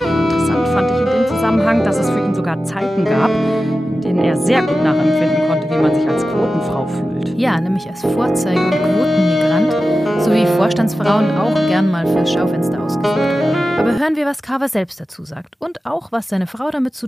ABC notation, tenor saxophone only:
X:1
M:4/4
L:1/16
Q:"Swing 16ths" 1/4=120
K:Flyd
V:1 name="Tenor saxophone"
E4 B,4 C2 E2 D3 C | B,2 z4 G,2 A,6 z2 | [K:Bbdor] z4 _G E8 B, E2 | B,2 A,4 z8 z2 |
z4 _G E8 B, E2 | A,2 F,4 z2 A, D2 E E2 z2 | z8 A, D2 E F2 z2 |]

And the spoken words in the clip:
Interessant fand ich in dem Zusammenhang, dass es für ihn sogar Zeiten gab, in denen er sehr gut nachempfinden konnte, wie man sich als Quotenfrau fühlt. Ja, nämlich als Vorzeige- und Quotenmigrant, sowie Vorstandsfrauen auch gern mal fürs Schaufenster ausgesucht werden. Aber hören wir, was Kawa selbst dazu sagt und auch, was seine Frau damit zu